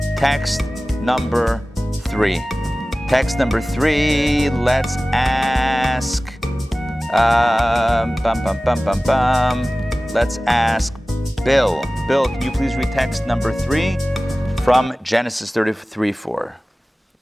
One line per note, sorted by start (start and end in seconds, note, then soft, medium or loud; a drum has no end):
0.00 0.56 G#1 loud
0.00 1.35 D#5 medium
0.00 shaker medium
0.18 0.57 G#3 medium
0.18 0.57 B3 medium
0.18 0.57 D#4 medium
0.18 0.57 B4 medium
0.18 cross-stick loud
0.18 high conga medium
0.18 shaker medium
0.31 low conga medium
0.31 shaker medium
0.48 high conga medium
0.59 0.87 G#3 medium
0.59 0.87 B3 medium
0.59 0.87 D#4 medium
0.59 0.87 B4 medium
0.59 kick medium
0.59 cross-stick medium
0.59 low conga medium
0.59 shaker medium
0.76 high conga medium
0.76 shaker medium
0.89 1.31 G#3 medium
0.89 1.31 B3 medium
0.89 1.31 D#4 medium
0.89 1.31 B4 loud
0.89 kick loud
0.89 shaker medium
1.18 1.39 D#2 medium
1.18 cross-stick loud
1.18 high conga medium
1.18 shaker medium
1.35 1.49 G#3 medium
1.35 1.49 B3 medium
1.35 1.49 D#4 medium
1.35 1.49 B4 medium
1.35 shaker medium
1.47 kick medium
1.47 high conga medium
1.47 shaker medium
1.76 1.97 G#1 medium
1.76 1.94 G#3 medium
1.76 1.95 B3 medium
1.76 1.95 D#4 medium
1.76 1.95 B4 medium
1.76 shaker medium
1.93 shaker medium
2.06 2.38 A#1 loud
2.06 2.24 F3 loud
2.06 2.24 A#3 medium
2.06 2.24 C#4 medium
2.06 2.24 A#4 loud
2.06 2.37 F5 loud
2.06 kick loud
2.06 shaker medium
2.23 high conga medium
2.35 2.93 A#5 loud
2.35 shaker medium
2.51 2.72 G#1 medium
2.51 2.90 F3 medium
2.51 2.90 A#3 medium
2.51 2.90 C#4 medium
2.51 2.90 A#4 medium
2.51 cross-stick loud
2.51 high conga medium
2.51 shaker medium
2.64 low conga medium
2.64 shaker medium
2.80 high conga medium
2.92 3.13 G#1 medium
2.92 3.20 F3 medium
2.92 3.20 A#3 medium
2.92 3.20 C#4 medium
2.92 3.20 A#4 medium
2.92 3.24 G#5 loud
2.92 kick loud
2.92 cross-stick loud
2.92 low conga medium
2.92 shaker medium
3.09 cross-stick medium
3.09 high conga medium
3.09 shaker medium
3.22 3.55 A#1 loud
3.22 3.64 F3 medium
3.22 3.64 A#3 medium
3.22 3.64 C#4 medium
3.22 3.64 A#4 loud
3.22 3.51 F5 loud
3.22 kick medium
3.22 shaker medium
3.51 3.79 F5 medium
3.51 kick loud
3.51 cross-stick loud
3.51 high conga medium
3.51 shaker medium
3.68 3.89 G#1 medium
3.68 3.82 F3 medium
3.68 3.82 A#3 medium
3.68 3.82 C#4 medium
3.68 3.82 A#4 medium
3.68 shaker medium
3.80 4.11 D#5 medium
3.80 high conga medium
3.80 shaker medium
3.97 4.18 A#1 medium
4.09 4.27 F3 medium
4.09 4.27 A#3 medium
4.09 4.28 C#4 medium
4.09 4.28 A#4 medium
4.09 4.29 C#5 medium
4.09 shaker medium
4.26 4.35 F1 medium
4.26 6.02 F#5 loud
4.26 shaker medium
4.38 5.22 F#1 loud
4.38 4.56 F#3 medium
4.38 4.57 A#3 medium
4.38 4.57 C#4 medium
4.38 4.57 A#4 loud
4.38 shaker medium
4.56 high conga medium
4.68 shaker medium
4.84 5.23 F#3 medium
4.84 5.23 A#3 medium
4.84 5.23 C#4 medium
4.84 5.23 A#4 medium
4.84 cross-stick loud
4.84 high conga medium
4.84 shaker medium
4.97 low conga medium
4.97 shaker medium
5.14 high conga medium
5.25 5.53 F#3 medium
5.25 5.53 A#3 medium
5.25 5.53 C#4 medium
5.25 5.53 A#4 medium
5.25 kick medium
5.25 cross-stick loud
5.25 low conga medium
5.25 shaker medium
5.43 cross-stick loud
5.43 high conga medium
5.43 shaker medium
5.55 5.97 F#3 medium
5.55 5.97 A#3 medium
5.55 5.97 C#4 medium
5.55 5.97 A#4 loud
5.55 kick medium
5.55 shaker medium
5.84 6.05 C#2 medium
5.84 cross-stick loud
5.84 high conga medium
5.84 shaker medium
6.01 6.15 F#3 medium
6.01 6.15 A#3 medium
6.01 6.15 C#4 medium
6.01 6.15 A#4 medium
6.01 shaker medium
6.13 kick medium
6.13 high conga medium
6.13 shaker medium
6.42 6.63 C#2 medium
6.42 6.60 F#3 medium
6.42 6.60 A#3 medium
6.42 6.61 C#4 medium
6.42 6.61 A#4 medium
6.42 cross-stick loud
6.42 shaker medium
6.60 shaker medium
6.71 7.04 D#2 loud
6.71 6.89 F#3 medium
6.71 6.90 A#3 medium
6.71 6.90 D#4 medium
6.71 6.90 A#4 loud
6.71 7.03 F#5 loud
6.71 kick loud
6.71 shaker medium
6.89 high conga medium
7.01 7.61 A#5 loud
7.01 shaker medium
7.17 7.38 C#2 medium
7.17 7.56 F#3 medium
7.17 7.56 A#3 medium
7.17 7.56 D#4 medium
7.17 7.56 A#4 medium
7.17 cross-stick loud
7.17 high conga medium
7.17 shaker medium
7.30 low conga medium
7.30 shaker medium
7.47 high conga medium
7.59 7.80 C#2 medium
7.59 7.86 F#3 medium
7.59 7.86 A#3 medium
7.59 7.86 D#4 medium
7.59 7.86 A#4 medium
7.59 7.89 G#5 loud
7.59 kick medium
7.59 cross-stick medium
7.59 low conga medium
7.59 shaker medium
7.76 cross-stick medium
7.76 high conga medium
7.76 shaker medium
7.88 8.21 D#2 loud
7.88 8.30 F#3 medium
7.88 8.30 A#3 medium
7.88 8.30 D#4 medium
7.88 8.30 A#4 medium
7.88 8.16 F#5 loud
7.88 kick medium
7.88 shaker medium
8.17 8.49 F#5 medium
8.17 kick loud
8.17 cross-stick loud
8.17 high conga medium
8.17 shaker medium
8.34 8.55 C#2 medium
8.34 8.48 F#3 medium
8.34 8.48 A#3 medium
8.34 8.48 D#4 medium
8.34 8.48 A#4 medium
8.34 shaker medium
8.46 8.78 D#5 medium
8.46 high conga medium
8.46 shaker medium
8.63 8.84 D#2 medium
8.75 8.93 F#3 medium
8.75 8.94 A#3 medium
8.75 8.94 D#4 medium
8.75 8.94 A#4 medium
8.75 8.95 C#5 medium
8.75 shaker medium
8.93 9.01 F#1 medium
8.93 10.68 D#5 medium
8.93 shaker medium
9.04 9.88 G#1 loud
9.04 9.23 G#3 medium
9.04 9.23 B3 medium
9.04 9.23 D#4 medium
9.04 9.23 B4 loud
9.04 shaker medium
9.22 high conga medium
9.34 shaker medium
9.51 9.89 G#3 medium
9.51 9.89 B3 medium
9.51 9.89 D#4 medium
9.51 9.89 B4 medium
9.51 cross-stick loud
9.51 high conga medium
9.51 shaker medium
9.64 low conga medium
9.64 shaker medium
9.79 high conga medium
9.91 10.19 G#3 medium
9.91 10.19 B3 medium
9.91 10.19 D#4 medium
9.91 10.19 B4 medium
9.91 kick loud
9.91 cross-stick medium
9.91 low conga medium
9.91 shaker medium
10.09 high conga medium
10.09 shaker medium
10.21 10.63 G#3 medium
10.21 10.63 B3 medium
10.21 10.63 D#4 medium
10.21 10.63 B4 medium
10.21 kick medium
10.21 shaker medium
10.50 10.71 D#2 medium
10.50 cross-stick loud
10.50 high conga medium
10.50 shaker medium
10.67 10.81 G#3 medium
10.67 10.81 B3 medium
10.67 10.81 D#4 medium
10.67 10.81 B4 medium
10.67 shaker medium
10.79 kick medium
10.79 high conga medium
10.79 shaker medium
11.08 11.29 G#1 medium
11.08 11.26 G#3 medium
11.08 11.26 B3 medium
11.08 11.27 D#4 medium
11.08 11.27 B4 medium
11.08 shaker medium
11.25 shaker medium
11.37 11.70 A#1 loud
11.37 11.56 F3 loud
11.37 11.56 A#3 medium
11.37 11.56 C#4 medium
11.37 11.56 A#4 loud
11.37 11.69 F5 loud
11.37 kick loud
11.37 shaker medium
11.54 high conga medium
11.67 12.28 A#5 loud
11.67 shaker medium
11.83 12.04 G#1 medium
11.83 12.22 F3 medium
11.83 12.22 A#3 medium
11.83 12.22 C#4 medium
11.83 12.22 A#4 medium
11.83 cross-stick loud
11.83 high conga medium
11.83 shaker medium
11.96 low conga medium
11.96 shaker medium
12.12 high conga medium
12.24 12.46 G#1 medium
12.24 12.52 F3 medium
12.24 12.52 A#3 medium
12.24 12.52 C#4 medium
12.24 12.53 A#4 medium
12.24 12.35 G#5 loud
12.24 kick medium
12.24 cross-stick medium
12.24 low conga medium
12.24 shaker medium
12.34 12.44 F5 medium
12.41 12.55 G#5 loud
12.41 cross-stick medium
12.41 high conga medium
12.41 shaker medium
12.54 12.87 A#1 loud
12.54 12.96 F3 medium
12.54 12.96 A#3 medium
12.54 12.96 C#4 medium
12.54 12.96 A#4 loud
12.54 13.15 F5 loud
12.54 kick medium
12.54 shaker medium
12.83 kick loud
12.83 cross-stick loud
12.83 high conga medium
12.83 shaker medium
13.00 13.21 G#1 medium
13.00 13.14 F3 medium
13.00 13.14 A#3 medium
13.00 13.14 C#4 medium
13.00 13.14 A#4 medium
13.00 shaker medium
13.12 13.71 C#5 medium
13.12 high conga medium
13.12 shaker medium
13.29 13.50 A#1 medium
13.41 13.59 F3 medium
13.41 13.60 A#3 medium
13.41 13.60 C#4 medium
13.41 13.60 A#4 medium
13.41 shaker medium
13.58 13.67 F1 medium
13.58 shaker medium
13.70 14.54 F#1 loud
13.70 13.88 F#3 medium
13.70 13.89 A#3 medium
13.70 13.89 C#4 medium
13.70 13.89 A#4 loud
13.70 14.60 C#5 loud
13.70 shaker medium
13.87 high conga medium
14.00 shaker medium
14.16 14.55 F#3 medium
14.16 14.55 A#3 medium
14.16 14.55 C#4 medium
14.16 14.55 A#4 medium
14.16 cross-stick loud
14.16 high conga medium
14.16 shaker medium
14.29 low conga medium
14.29 shaker medium
14.45 high conga medium
14.57 14.85 F#3 medium
14.57 14.85 A#3 medium
14.57 14.86 C#4 medium
14.57 14.86 A#4 medium
14.57 14.87 F#5 medium
14.57 kick medium
14.57 cross-stick loud
14.57 low conga medium
14.57 shaker medium
14.74 cross-stick medium
14.74 high conga medium
14.74 shaker medium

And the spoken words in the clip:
Text number three. Text number three, let's ask. Um, bum, bum, bum, bum, bum. Let's ask Bill. Bill, can you please read text number three from Genesis 33 4?